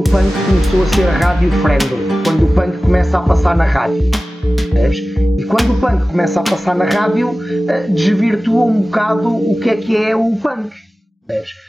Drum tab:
HH |x---x---x---x---|----------------|----------------|----------------|
CP |------x-----x---|------------x---|------x-----x---|----------------|
SD |------o-----o--o|------------o--o|------o-----o--o|----------------|
BD |o--o--o-o-------|o--o--o-o--o--o-|o--o--o-o-------|----------------|

HH |----------------|
CP |----------------|
SD |----------------|
BD |----------------|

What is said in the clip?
o punk começou a ser radio-friendly. Quando o punk começa a passar na rádio. Sabes? E quando o punk começa a passar na rádio, eh, desvirtua um bocado o que é que é o punk. Sabes?